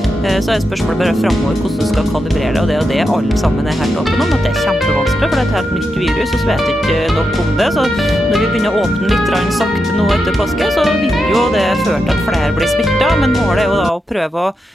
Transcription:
Already playing: grand piano C#5
0.03 fingered electric bass A1, grand piano G#3 B3 C#4 E4, kick, closed hi-hat
0.18 muted fingered electric bass stroke
0.29 fingered electric bass A1, closed hi-hat
0.54 fingered electric bass G#1, closed hi-hat, muted conga
0.79 fingered electric bass A1, grand piano G#3 B3 C#4 F#4, closed hi-hat, high conga
1.04 fingered electric bass A2, closed hi-hat, high conga
1.29 grand piano G#3 B3 C#4 D#4, kick, snare, closed hi-hat
1.43 fingered electric bass A1
1.56 closed hi-hat
1.78 fingered electric bass A2, grand piano G#3 B3 C#4 D#4, closed hi-hat, muted conga, high conga
1.94 kick, snare
2.04 fingered electric bass A1, closed hi-hat
2.18 muted fingered electric bass stroke
2.30 fingered electric bass A1, grand piano G#3 B3 C#4 E4, kick, closed hi-hat
2.54 fingered electric bass G#1, closed hi-hat, muted conga, high conga
2.79 fingered electric bass A1, grand piano G#3 B3 C#4 E4, closed hi-hat, high conga
3.05 fingered electric bass A2, closed hi-hat
3.30 grand piano G#3 B3 C#4 F#4, kick, high tom
3.45 fingered electric bass A1, kick
3.71 snare
3.80 fingered electric bass A2, grand piano G#3 B3 C#4 F#4, snare, muted conga, high conga
4.06 fingered electric bass A1, lead electric guitar A#4, floor tom
4.20 muted fingered electric bass stroke, snare
4.31 fingered electric bass G#1, grand piano G3 A#3 C4 D#4, kick, closed hi-hat
4.56 lead electric guitar D5, closed hi-hat, muted conga
4.81 fingered electric bass G#1, lead electric guitar C5, closed hi-hat, high conga
5.06 fingered electric bass G#1, grand piano G3 A#3 C4 D4, lead electric guitar A#4, kick, closed hi-hat
5.32 fingered electric bass G#1, grand piano G3 A#3 C4 D#4, snare, closed hi-hat
5.57 closed hi-hat, high conga
5.71 fingered electric bass D#2
5.82 closed hi-hat, muted conga, high conga
5.96 fingered electric bass D#2
6.07 fingered electric bass D#2, lead electric guitar A#4, kick, closed hi-hat
6.32 fingered electric bass G#1, kick, closed hi-hat, muted conga
6.46 grand piano G3 A#3 C4 D#4
6.58 lead electric guitar D5, closed hi-hat, muted conga
6.83 fingered electric bass G#1, lead electric guitar C5, closed hi-hat, high conga
7.08 fingered electric bass G#1, grand piano G3 A#3 C4 F4, lead electric guitar A#4, kick, closed hi-hat
7.20 grand piano G3 A#3 C4 D#4
7.32 fingered electric bass G#1, grand piano G3 A#3 C4 D#4, snare, closed hi-hat
7.59 closed hi-hat, high conga
7.73 fingered electric bass D#2
7.84 lead electric guitar A#4, closed hi-hat, muted conga, high conga
7.96 fingered electric bass G#1, grand piano G3 A#3 C4 D4, lead electric guitar D5
8.08 fingered electric bass A#1, grand piano G#3 B3 D4 F4, kick, closed hi-hat, low conga
8.33 fingered electric bass A#1, lead electric guitar A#4, closed hi-hat, muted conga
8.58 closed hi-hat, muted conga
8.83 fingered electric bass A#1, closed hi-hat, high conga
9.08 fingered electric bass A#1, grand piano G#3 B3 D4 G4, lead electric guitar G#4, kick, closed hi-hat
9.33 fingered electric bass A#1, grand piano G#3 B3 D4 G4, snare, closed hi-hat
9.59 lead electric guitar A#4, closed hi-hat, high conga
9.72 fingered electric bass F2
9.84 closed hi-hat, muted conga, high conga
9.98 fingered electric bass F2
10.09 fingered electric bass F2, lead electric guitar A#4, kick, closed hi-hat
10.34 fingered electric bass D#2, kick, closed hi-hat
10.47 grand piano G3 A#3 D4 F4
10.59 lead electric guitar D5, closed hi-hat, muted conga
10.84 fingered electric bass D#2, lead electric guitar D#5, closed hi-hat, high conga
11.08 fingered electric bass D#2, grand piano G3 A#3 D4 F4, kick, closed hi-hat
11.13 lead electric guitar C5
11.22 grand piano G3 A#3 D4 G4
11.33 fingered electric bass D#2, grand piano G3 A#3 D4 G4, snare, closed hi-hat
11.58 closed hi-hat, high conga
11.72 fingered electric bass A#1, snare
11.83 closed hi-hat, muted conga, high conga
11.96 fingered electric bass A#1, grand piano G3 A#3 D4 G4
12.09 fingered electric bass A#1, lead electric guitar A#4, kick, closed hi-hat, low conga
12.33 fingered electric bass G#1, grand piano G3 A#3 C4 D#4, kick, closed hi-hat
12.59 lead electric guitar D5, closed hi-hat, muted conga
12.84 fingered electric bass G#1, lead electric guitar C5, closed hi-hat, high conga
13.08 fingered electric bass G#1, grand piano G3 A#3 C4 D#4, lead electric guitar A#4, kick, closed hi-hat
13.34 fingered electric bass G#1, grand piano G3 A#3 C4 D4, snare, closed hi-hat
13.59 closed hi-hat, high conga
13.73 fingered electric bass D#2
13.84 closed hi-hat, muted conga, high conga

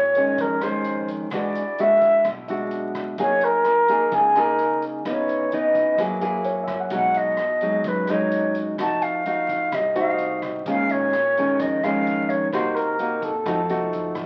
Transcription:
Already playing: nylon-string guitar A#2, grand piano C#5, flute C#5
0.15 nylon-string guitar D#3 G#3 C#4, closed hi-hat
0.38 upright bass F2, nylon-string guitar F2, flute A#4, kick, closed hi-hat
0.61 nylon-string guitar D#3 G#3 C#4, flute C5, cross-stick, closed hi-hat
0.84 closed hi-hat
1.08 closed hi-hat
1.31 upright bass E2, nylon-string guitar E3 G#3 D4 F#4, flute D5, kick, cross-stick, closed hi-hat
1.55 closed hi-hat
1.78 nylon-string guitar G#3 D4 F#4, flute E5, closed hi-hat
2.01 kick, closed hi-hat
2.25 upright bass B1, nylon-string guitar B2, kick, cross-stick, closed hi-hat
2.48 nylon-string guitar G#3 D4 F#4, grand piano E5, closed hi-hat
2.71 closed hi-hat
2.95 kick, cross-stick, closed hi-hat
3.18 upright bass F#2, nylon-string guitar F#3 A#3 D#4 G#4, flute C#5, kick, closed hi-hat
3.41 flute A#4, closed hi-hat
3.65 cross-stick, closed hi-hat
3.88 nylon-string guitar A#3 D#4 G#4, closed hi-hat
4.12 upright bass C#2, nylon-string guitar C#3, flute G#4, kick, closed hi-hat
4.35 nylon-string guitar A#3 D#4 G#4, flute A#4, cross-stick, closed hi-hat
4.59 closed hi-hat
4.82 closed hi-hat
5.05 upright bass C#2, nylon-string guitar C#3 E3 B3 D#4, flute C#5, kick, cross-stick, closed hi-hat
5.29 closed hi-hat
5.52 nylon-string guitar E3 B3 D#4, flute D#5, closed hi-hat
5.75 kick, closed hi-hat
5.98 upright bass F#2, nylon-string guitar F#3 A#3 E4 G#4, kick, cross-stick, closed hi-hat
6.21 nylon-string guitar A#3 E4 G#4, closed hi-hat
6.44 grand piano C#5, closed hi-hat
6.63 grand piano E5, cross-stick, closed hi-hat
6.68 kick
6.80 grand piano F#5
6.90 upright bass B1, nylon-string guitar B2 F#3 G#3 D#4, flute F#5, kick, closed hi-hat
7.14 flute D#5, closed hi-hat
7.37 cross-stick, closed hi-hat
7.61 nylon-string guitar F#3 G#3 D#4, closed hi-hat
7.84 upright bass F#2, nylon-string guitar F#2, flute B4, kick, closed hi-hat
8.07 nylon-string guitar F#3 G#3 D#4, flute C#5, cross-stick, closed hi-hat
8.31 closed hi-hat
8.55 closed hi-hat
8.78 upright bass F1, nylon-string guitar F3 A3 D#4 F#4, flute A5, kick, cross-stick, closed hi-hat
9.02 flute F5, closed hi-hat
9.26 nylon-string guitar A3 D#4 F#4, closed hi-hat
9.49 kick, closed hi-hat
9.72 upright bass C2, nylon-string guitar C3, flute D#5, kick, cross-stick, closed hi-hat
9.95 nylon-string guitar A3 D#4 F#4, grand piano C5, flute F5, closed hi-hat
10.13 grand piano D#5
10.18 closed hi-hat
10.42 kick, cross-stick, closed hi-hat
10.66 upright bass A#1, nylon-string guitar A#2 D#3 G#3 C#4, flute F5, kick, closed hi-hat
10.89 flute C#5, closed hi-hat
11.13 cross-stick, closed hi-hat
11.37 nylon-string guitar D#3 G#3 C#4, closed hi-hat
11.60 upright bass F2, nylon-string guitar F2, flute D#5, kick, closed hi-hat
11.83 nylon-string guitar D#3 G#3 C#4, flute F5, cross-stick, closed hi-hat
12.07 closed hi-hat
12.29 flute C#5, closed hi-hat
12.52 upright bass C2, nylon-string guitar C3 A#3 D#4 F#4, flute C5, kick, cross-stick, closed hi-hat
12.74 flute A#4, closed hi-hat
12.99 nylon-string guitar A#3 D#4 F#4, closed hi-hat
13.22 flute A4, kick, closed hi-hat
13.46 upright bass F2, nylon-string guitar F3 A3 D#4 F#4, kick, cross-stick, closed hi-hat
13.69 upright bass F1, nylon-string guitar A3 D#4 F#4, closed hi-hat
13.93 upright bass F#1, closed hi-hat
14.15 upright bass A1, kick, cross-stick, closed hi-hat

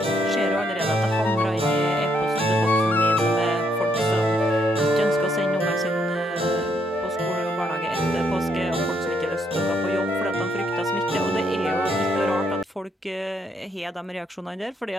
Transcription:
0.01 harpsichord A#3 E4 D5, oboe G4
0.05 bassoon G2, harpsichord G2, recorder E5
0.57 recorder F#5
0.62 recorder F5
0.79 bassoon A2, harpsichord A3 E4 C#5
0.84 harpsichord A2, recorder G5
1.11 recorder A5
1.24 recorder A#5
1.37 recorder C#6
1.58 harpsichord A3 F4 D5, oboe A4
1.62 bassoon D3, harpsichord D3, recorder F5
2.15 recorder G5
2.36 harpsichord A3 E4 C#5, oboe C#5
2.40 bassoon A2, harpsichord A2, recorder A5
2.66 recorder C#6
2.80 recorder D6
2.91 recorder F6
2.96 recorder E6
3.17 bassoon A#2, harpsichord A#2 D4 D5, oboe D5, recorder G5
3.45 recorder F5
3.58 recorder E5
3.71 recorder D5
3.94 harpsichord A3 E4 A4, recorder F5
3.99 bassoon A2, harpsichord A2, oboe A4
4.24 recorder E5
4.39 recorder D5
4.50 recorder C#5
4.76 bassoon D3, harpsichord A3 F4 A4, oboe F4, recorder D5
4.80 harpsichord D3
5.59 bassoon F3, harpsichord F3, oboe G4
5.88 oboe F4
6.15 oboe G4
6.36 bassoon F2, harpsichord A3 F4 A4, recorder C5
6.41 harpsichord F2, oboe A4
6.92 recorder D5
7.17 bassoon F3, harpsichord F3, recorder E5
7.45 recorder F5
7.58 recorder G5
7.70 recorder A5
7.94 bassoon E2, harpsichord C4 G4 A#4, recorder G5
7.99 harpsichord E2
8.50 recorder F5
8.54 recorder E5
8.73 bassoon F2, harpsichord C4 F4 A4
8.77 harpsichord F2, oboe F4, recorder D5
9.03 recorder A#4 C5
9.29 recorder C#5
9.34 recorder C5
9.51 bassoon G2, harpsichord A#3 D4 A#4
9.56 harpsichord G2, oboe A#4, recorder D5
10.07 recorder E5
10.33 bassoon A#2, harpsichord A#2, recorder F5
10.58 recorder G5
10.71 recorder A5
10.85 recorder A#5
11.08 harpsichord C4 D4 A4, oboe A4, recorder A5
11.12 bassoon F#2, harpsichord F#2
11.65 recorder F#5
11.86 harpsichord A#3 D4 G4, recorder E5
11.90 harpsichord G2, bassoon G2
12.16 recorder C5
12.42 recorder E5
12.47 recorder D5

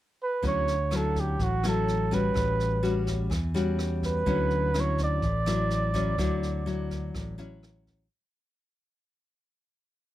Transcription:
0.23 flugelhorn B4
0.42 fingered electric bass D2, nylon-string guitar D3 F#3 C#4 E4, kick, snare
0.48 flugelhorn C#5
0.68 snare
0.91 nylon-string guitar F#3 C#4 E4, cross-stick, snare
0.96 flugelhorn A4
1.16 kick, snare
1.20 flugelhorn G4
1.40 fingered electric bass A1, nylon-string guitar A2, flugelhorn F#4, kick, snare
1.63 nylon-string guitar F#3 C#4 E4, cross-stick, snare
1.68 flugelhorn A4
1.88 snare
2.11 nylon-string guitar G3 C#4 F#4, flugelhorn B4, kick, snare
2.34 fingered electric bass A1, nylon-string guitar A2, kick, cross-stick, snare
2.60 snare
2.83 nylon-string guitar G3 C#4 F#4, snare
3.07 kick, snare
3.30 fingered electric bass E2, nylon-string guitar E3, kick, cross-stick, snare
3.54 nylon-string guitar G3 C#4 F#4, snare
3.79 cross-stick, snare
4.03 flugelhorn B4, kick, snare
4.26 fingered electric bass D2, nylon-string guitar D3 F#3 C#4 E4, kick, snare
4.50 snare
4.74 nylon-string guitar F#3 C#4 E4, cross-stick, snare
4.80 flugelhorn C#5
4.98 kick, snare
5.04 flugelhorn D5
5.22 fingered electric bass A1, nylon-string guitar A2, kick, snare
5.46 nylon-string guitar F#3 E4, cross-stick, snare
5.70 snare
5.94 nylon-string guitar F#3 C#4 E4, kick, snare
6.18 fingered electric bass D2, nylon-string guitar D3 F#3 E4, kick, cross-stick, snare
6.43 snare
6.66 nylon-string guitar F#3 E4, snare
6.91 kick, snare
7.14 fingered electric bass A1, nylon-string guitar A2, kick, cross-stick, snare
7.38 nylon-string guitar F#3 C#4 E4, snare
7.63 cross-stick, snare
7.87 kick, snare

